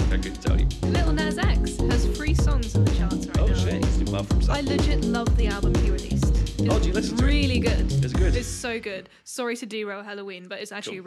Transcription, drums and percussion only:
0.11 closed hi-hat
0.23 open hi-hat
0.35 closed hi-hat
0.47 kick, closed hi-hat
0.59 closed hi-hat
0.71 open hi-hat
0.83 snare, closed hi-hat
0.95 kick, snare, closed hi-hat
1.07 closed hi-hat
1.19 open hi-hat
1.31 closed hi-hat
1.43 kick, closed hi-hat
1.55 closed hi-hat
1.67 open hi-hat
1.79 closed hi-hat
1.91 kick, snare, closed hi-hat
2.03 closed hi-hat
2.15 open hi-hat
2.27 closed hi-hat
2.39 kick, closed hi-hat
2.51 closed hi-hat
2.63 open hi-hat
2.75 closed hi-hat
2.87 kick, snare, closed hi-hat
2.99 closed hi-hat
3.11 open hi-hat
3.23 closed hi-hat
3.35 kick, closed hi-hat
3.47 closed hi-hat
3.59 open hi-hat
3.71 closed hi-hat
3.83 kick, snare, closed hi-hat
3.95 closed hi-hat
4.07 open hi-hat
4.19 closed hi-hat
4.31 kick, closed hi-hat
4.43 closed hi-hat
4.55 open hi-hat
4.67 snare, closed hi-hat
4.79 kick, snare, closed hi-hat
4.91 closed hi-hat
5.02 open hi-hat
5.15 closed hi-hat
5.26 kick, closed hi-hat
5.39 closed hi-hat
5.51 open hi-hat
5.63 closed hi-hat
5.75 kick, snare, closed hi-hat
5.87 closed hi-hat
5.98 open hi-hat
6.11 closed hi-hat
6.22 kick, closed hi-hat
6.35 snare, closed hi-hat
6.47 open hi-hat
6.59 closed hi-hat
6.71 kick, snare, closed hi-hat
6.83 closed hi-hat
6.95 open hi-hat
7.07 closed hi-hat
7.19 kick, closed hi-hat
7.31 closed hi-hat
7.43 open hi-hat
7.55 closed hi-hat
7.66 kick, snare, closed hi-hat
7.79 closed hi-hat
7.90 open hi-hat
8.03 closed hi-hat
8.14 kick, crash

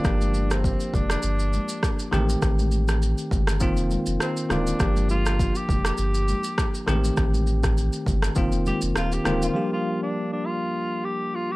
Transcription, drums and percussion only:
0.05 kick, cross-stick, shaker
0.21 high conga, shaker
0.34 high conga, shaker
0.51 cross-stick, shaker
0.64 kick, shaker
0.80 shaker
0.94 kick, high conga, low conga, shaker
1.10 cross-stick, shaker
1.23 shaker
1.39 shaker
1.53 high conga, shaker
1.69 shaker
1.83 kick, cross-stick, shaker
1.99 shaker
2.13 cross-stick, high conga, low conga, shaker
2.29 shaker
2.42 kick, cross-stick, shaker
2.58 high conga, shaker
2.72 high conga, shaker
2.88 cross-stick, shaker
3.02 shaker
3.18 shaker
3.31 kick, high conga, low conga, shaker
3.47 cross-stick, shaker
3.60 kick, shaker
3.77 shaker
3.91 high conga, shaker
4.06 shaker
4.20 cross-stick, shaker
4.37 shaker
4.50 cross-stick, high conga, low conga, shaker
4.67 shaker
4.80 kick, cross-stick, shaker
4.96 high conga, shaker
5.09 high conga, shaker
5.26 cross-stick, shaker
5.39 kick, shaker
5.55 shaker
5.69 kick, high conga, low conga, shaker
5.85 cross-stick, shaker
5.98 shaker
6.14 shaker
6.28 high conga, shaker
6.44 shaker
6.58 kick, cross-stick, shaker
6.74 shaker
6.88 cross-stick, high conga, low conga, shaker
7.04 shaker
7.17 kick, cross-stick, shaker
7.34 high conga, shaker
7.47 high conga, shaker
7.63 kick, cross-stick, shaker
7.78 shaker
7.93 shaker
8.06 kick, high conga, low conga, shaker
8.22 cross-stick, shaker
8.35 kick, shaker
8.52 shaker
8.66 high conga, shaker
8.81 shaker
8.96 cross-stick, shaker
9.12 shaker
9.25 cross-stick, high conga, low conga, shaker
9.42 shaker

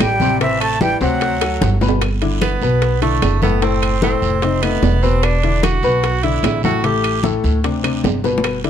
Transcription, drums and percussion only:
0.00 high bongo, low bongo, high conga, high timbale, low timbale, short guiro, claves
0.20 high conga, short guiro
0.40 high bongo, high conga, high timbale, long guiro
0.60 high bongo, high conga, high timbale, claves
0.81 high bongo, high conga, low timbale, short guiro
1.01 high bongo, short guiro
1.21 high bongo, high conga, high timbale, long guiro
1.41 high bongo, high conga, high timbale, claves
1.61 high bongo, high conga, high timbale, short guiro
1.81 low bongo, high conga, short guiro
1.89 low timbale
2.01 high bongo, high conga, high timbale, long guiro, claves
2.21 high bongo, high conga, high timbale
2.41 high bongo, high conga, high timbale, low timbale, short guiro, claves
2.62 high bongo, high conga, short guiro
2.82 high bongo, high conga, high timbale, long guiro
3.02 high bongo, high conga, high timbale
3.22 high bongo, low bongo, high conga, high timbale, low timbale, short guiro, claves
3.42 high conga, short guiro
3.62 high bongo, high conga, high timbale, long guiro
3.82 high bongo, high conga, high timbale, claves
4.02 high bongo, high conga, low timbale, short guiro
4.22 high bongo, short guiro
4.42 high bongo, high conga, high timbale, long guiro
4.62 high bongo, high conga, high timbale, claves
4.82 high bongo, low bongo, high conga, low timbale, short guiro
5.02 high conga, short guiro
5.23 high bongo, high conga, high timbale, long guiro, claves
5.43 high bongo, high conga, high timbale
5.63 high bongo, high conga, high timbale, low timbale, short guiro, claves
5.83 high bongo, high conga, short guiro
6.03 high bongo, high conga, high timbale, long guiro
6.23 high bongo, high conga, high timbale
6.43 high bongo, low bongo, high conga, high timbale, low timbale, short guiro, claves
6.63 high conga, short guiro
6.84 high bongo, high conga, high timbale, long guiro
7.04 high bongo, high conga, high timbale, claves
7.23 high bongo, high conga, low timbale, short guiro
7.44 high bongo, short guiro
7.64 high bongo, high conga, high timbale, long guiro
7.84 high bongo, high conga, high timbale, claves
8.04 high bongo, low bongo, high conga, low timbale, short guiro
8.24 high bongo, high conga, short guiro
8.38 low bongo
8.44 high bongo, high conga, high timbale, long guiro, claves
8.64 high bongo, high conga, high timbale

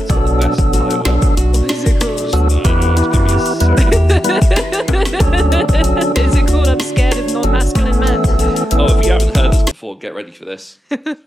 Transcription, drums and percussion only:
0.10 kick, closed hi-hat, shaker
0.27 shaker
0.42 closed hi-hat
0.58 kick, shaker
0.73 closed hi-hat, shaker
0.90 closed hi-hat, shaker
1.05 snare, closed hi-hat
1.22 kick, shaker
1.37 closed hi-hat, shaker
1.54 closed hi-hat, shaker
1.69 snare, closed hi-hat, shaker
1.86 kick, shaker
2.01 cross-stick, snare, closed hi-hat, shaker
2.17 closed hi-hat, shaker
2.33 closed hi-hat
2.49 shaker
2.65 kick, closed hi-hat, shaker
2.82 closed hi-hat, shaker
2.97 closed hi-hat, shaker
3.13 kick, shaker
3.29 closed hi-hat, shaker
3.46 closed hi-hat, shaker
3.60 closed hi-hat
3.77 kick, shaker
3.93 closed hi-hat, shaker
4.09 shaker
4.24 closed hi-hat, shaker
4.42 kick, shaker
4.56 cross-stick, snare, closed hi-hat, shaker
4.73 closed hi-hat, shaker
4.88 kick, closed hi-hat, high timbale, shaker
5.05 snare, shaker
5.20 kick, closed hi-hat, shaker
5.37 shaker
5.52 closed hi-hat
5.69 kick, shaker
5.84 closed hi-hat, shaker
6.01 closed hi-hat, shaker
6.16 snare, closed hi-hat
6.33 kick, shaker
6.48 closed hi-hat, shaker
6.65 closed hi-hat, shaker
6.80 snare, closed hi-hat, shaker
6.97 kick, shaker
7.11 cross-stick, snare, closed hi-hat, shaker
7.28 closed hi-hat, shaker
7.43 closed hi-hat
7.60 shaker
7.75 kick, closed hi-hat, shaker
7.93 shaker
8.07 closed hi-hat
8.24 kick, shaker
8.39 closed hi-hat, shaker
8.56 closed hi-hat, shaker
8.71 closed hi-hat
8.88 kick, shaker
9.03 closed hi-hat, shaker
9.20 closed hi-hat, shaker
9.35 kick, closed hi-hat, shaker
9.52 kick, shaker
9.67 cross-stick, snare, closed hi-hat, shaker

